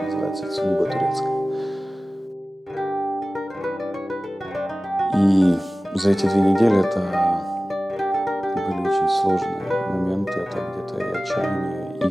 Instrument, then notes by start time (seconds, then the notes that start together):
lute
Already playing: G2 B3 D#4
0.42 G3
0.58 D4
0.85 C3 D#3 G3
0.90 C4
2.67 G2 D3
2.73 A#3 G4
3.22 A4
3.35 A#4
3.50 C5
3.54 G2 E3
3.61 C#4 B4
3.80 D5
3.94 C#5
4.10 B4
4.24 A4
4.41 F#4
4.45 F#2 A3
4.51 C4 D4
4.69 D#4
4.84 G4
4.99 F#4
5.12 D#4
5.41 D4
5.85 D#4
5.98 F#4
6.13 G2 A4
6.20 G3 A#3
6.26 A#4
6.42 A4
6.55 A#4
6.70 C5
6.83 D5
7.03 G2 G3
7.10 C4 D#5
7.70 D5
7.90 G2 A#3
7.96 D4 G4
8.14 A4
8.27 A#4
8.43 G4
8.57 A4
8.71 F4
8.85 G4
9.29 A#4
9.42 A4
9.60 B2 G3
9.67 D4 B4
10.27 D#5
10.46 B2 G3
10.53 F4 D5
11.00 D#5
11.14 F5
11.30 C3 D5
11.37 G3 D#4
11.44 D#5
12.01 D5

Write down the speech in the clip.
называется, сугубо турецкое. И за эти две недели это были очень сложные моменты. Это где-то и отчаяние, и